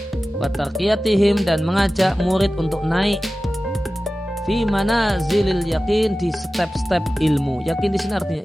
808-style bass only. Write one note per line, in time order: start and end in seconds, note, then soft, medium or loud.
0.13 0.35 D2 loud
0.34 0.44 A2 loud
0.44 0.54 D2 loud
0.54 1.14 D2 loud
1.17 1.59 D2 loud
1.58 1.78 F#2 loud
1.79 2.01 D2 loud
1.99 2.09 D3 loud
2.10 2.39 D2 loud
2.41 3.40 G1 loud
3.44 3.66 G1 loud
3.65 3.75 G2 loud
3.75 3.85 G1 loud
3.85 4.45 A#1 loud
4.47 5.07 G1 loud
5.10 5.32 G1 loud
5.30 5.40 G2 loud
5.41 5.63 G1 loud
5.61 5.71 F#1 medium
5.72 6.71 D2 loud
6.75 6.97 D2 loud
6.96 7.06 A2 loud
7.06 7.16 D2 loud
7.16 7.76 D2 loud
7.78 8.21 D2 loud
8.20 8.35 F#2 loud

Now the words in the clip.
watarqiyatihim dan mengajak murid untuk naik fi mana zilil yakin di step-step ilmu. Yakin di sini artinya